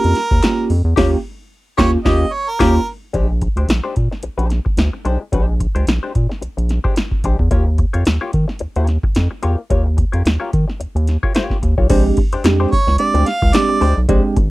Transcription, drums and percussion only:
0.04 closed hi-hat medium
0.15 snare soft
0.15 closed hi-hat medium
0.31 kick medium
0.43 snare medium
0.43 clap medium
0.43 closed hi-hat medium
0.70 open hi-hat medium
0.97 kick loud
0.97 snare loud
0.97 crash medium
1.79 kick loud
1.79 snare loud
2.05 kick loud
2.05 snare medium
2.60 kick loud
2.60 snare loud
2.60 crash medium
3.14 kick medium
3.14 closed hi-hat medium
3.41 kick medium
3.41 closed hi-hat medium
3.57 closed hi-hat medium
3.69 snare loud
3.69 closed hi-hat medium
3.96 kick medium
3.96 closed hi-hat medium
4.12 snare soft
4.23 closed hi-hat medium
4.39 closed hi-hat medium
4.50 snare soft
4.50 closed hi-hat medium
4.66 kick medium
4.77 snare medium
4.77 closed hi-hat medium
5.05 closed hi-hat medium
5.33 kick loud
5.33 closed hi-hat medium
5.60 kick medium
5.60 closed hi-hat medium
5.76 closed hi-hat medium
5.87 snare loud
5.87 closed hi-hat medium
6.15 kick medium
6.15 closed hi-hat medium
6.31 snare soft
6.42 closed hi-hat medium
6.58 closed hi-hat medium
6.69 snare soft
6.69 closed hi-hat medium
6.85 kick medium
6.96 snare medium
6.96 closed hi-hat medium
7.11 kick medium
7.24 kick medium
7.24 closed hi-hat medium
7.39 kick medium
7.51 kick loud
7.51 closed hi-hat medium
7.78 kick medium
7.78 closed hi-hat medium
7.94 closed hi-hat medium
8.05 snare loud
8.05 closed hi-hat medium
8.33 kick medium
8.33 closed hi-hat medium
8.49 snare soft
8.59 closed hi-hat medium
8.76 closed hi-hat medium
8.87 snare soft
8.87 closed hi-hat medium
9.03 kick medium
9.15 snare medium
9.15 closed hi-hat medium
9.43 closed hi-hat medium
9.70 kick loud
9.70 closed hi-hat medium
9.98 kick medium
9.98 closed hi-hat medium
10.13 closed hi-hat medium
10.26 snare loud
10.26 closed hi-hat medium
10.53 kick medium
10.53 closed hi-hat medium
10.70 snare soft
10.81 closed hi-hat medium
10.97 closed hi-hat medium
11.07 snare soft
11.07 closed hi-hat medium
11.23 kick medium
11.35 snare medium
11.35 closed hi-hat medium
11.50 kick medium
11.50 snare soft
11.63 kick medium
11.63 closed hi-hat medium
11.78 kick medium
11.90 kick loud
11.90 closed hi-hat medium
11.90 crash loud
12.17 kick medium
12.17 closed hi-hat medium
12.33 closed hi-hat medium
12.44 snare loud
12.44 clap medium
12.44 closed hi-hat medium
12.72 kick loud
12.72 open hi-hat medium
12.88 snare soft
12.98 closed hi-hat loud
13.15 closed hi-hat medium
13.26 snare soft
13.26 closed hi-hat medium
13.42 kick loud
13.53 snare medium
13.53 clap medium
13.53 closed hi-hat medium
13.81 open hi-hat medium
14.09 kick loud
14.09 closed hi-hat medium
14.36 kick loud
14.36 closed hi-hat medium

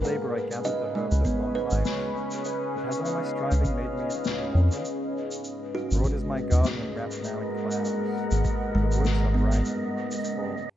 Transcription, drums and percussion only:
0.04 shaker medium
0.52 shaker medium
0.65 shaker medium
1.12 shaker medium
1.25 kick loud
1.25 shaker medium
1.71 shaker medium
1.85 snare medium
1.85 shaker medium
2.31 shaker medium
2.45 shaker medium
2.92 shaker medium
3.06 shaker medium
3.52 shaker medium
3.65 kick loud
3.65 shaker medium
4.11 shaker medium
4.25 snare medium
4.25 shaker medium
4.72 shaker medium
4.85 shaker medium
5.32 shaker medium
5.44 shaker medium
5.91 shaker medium
6.04 kick loud
6.04 shaker medium
6.52 shaker medium
6.64 snare loud
6.64 shaker medium
7.11 shaker medium
7.24 shaker medium
7.71 shaker medium
7.85 shaker medium
8.32 shaker medium
8.45 kick loud
8.45 shaker medium
8.92 shaker medium
9.05 snare medium
9.05 shaker medium
9.52 shaker medium
9.65 shaker medium
10.12 shaker medium
10.24 shaker medium

